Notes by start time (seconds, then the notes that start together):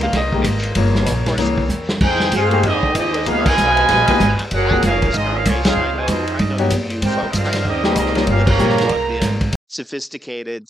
Already playing: C#2 D#3 G3 G#3 A#3 F4 A#4 D#5
0.01 F5, ride
0.13 C2 D#5, kick, snare, ride
0.32 D#3 G3 G#3 A#3, kick
0.44 G#1, kick, hi-hat pedal, ride
0.63 ride
0.75 G1 C#3 F3 A#3 F4 C#5, kick, ride
0.95 snare
1.06 A#1, kick, hi-hat pedal, ride
1.26 snare, ride
1.38 C2 C#3 E3 A#3 C4 E4 A#4 C#5, kick, snare, ride
1.58 kick
1.69 E2, hi-hat pedal
1.89 snare
2.01 F2 C4 D#4 G#4, kick, crash
2.05 D#4 G#4 C5 G5
2.20 snare
2.32 G2 C4 F4 G#4 C5 F5, kick, hi-hat pedal, ride
2.36 D#4
2.51 G#3 A#3 C4 D#4 G4, ride
2.63 F2 G#3 C4 D#4 G4 G#4 D#5, kick, ride
2.67 C4
2.83 muted upright bass stroke, kick
2.95 D#2 G#3 C4 D#4 G4 G#4 D#5, kick, hi-hat pedal, ride
3.14 ride
3.26 C#2 F3 G#3 A#3 B3 D#4 F4 G#4 B4 F5, kick, ride
3.46 B2 F3 G#3 F4 B4 D#5 G#5, kick, crash
3.57 B1, hi-hat pedal
3.77 ride
3.89 A#1, kick, snare, ride
4.08 F3 A#3 B3 D#4 G4, muted upright bass stroke, kick, ride
4.20 G#1, kick, hi-hat pedal
4.39 muted upright bass stroke, ride
4.51 F#1 A#3 C#4 F#4 G#4 A#4 F#5, kick, ride
4.71 F3 A#3 C4 C#4 G#4, kick
4.82 F1 A#3 C#4 F4 G#4 A#4 F5, kick, hi-hat pedal, ride
5.02 kick, ride
5.14 G#1 C4 D#4 F4 G#4 D#5, kick, ride
5.34 A#3 C#4 F4 G#4 A#4 F5
5.45 C2 F3 A#3 C#4 F4 G#4 C#5, kick, hi-hat pedal, ride
5.65 F3 G#3 C4 C#4 D#4 F4 G#4 C5 F5, snare, ride
5.76 C#2
5.96 C#3 F3 G#3 F4 C5 C#5 G#5
6.08 F2 F3 G#3 C#4 D#4 G#4 C5 D#5, kick, hi-hat pedal, ride
6.27 ride
6.39 G2, kick, ride
6.58 F#3 B3 C#4 D#4 G4, ride
6.70 F#2, kick, hi-hat pedal, ride
6.90 ride
7.02 G#2 C4 D#4 G4 A#4 C5 G5, kick, ride
7.22 muted upright bass stroke
7.30 G2 D#5, kick, hi-hat pedal, ride
7.34 G3 C4 D#4 F4 A#4 C5 F5
7.44 snare
7.53 snare, ride
7.65 D#2 G3 C4 D#4 G4 A#4 D#5, kick
7.84 G#3 A#3 C4 D#4 G4, snare
7.96 C2 G3 C4 D#4 G4 A#4 D#5, kick, hi-hat pedal, ride
8.06 snare
8.15 G3 A#3 C#4 F4 A#4, snare, ride
8.27 G1 A#3 C#4 F4 G4 A#4 F5, kick, ride
8.47 C#3 F3 A#3 G4 C#5 F5 A#5, kick, crash
8.59 A#1 G3 A#3 C#4 F4 G4, hi-hat pedal
8.69 snare
8.78 snare, ride
8.89 C2, kick, ride
9.21 G#1, kick, snare, hi-hat pedal, ride
9.41 kick, ride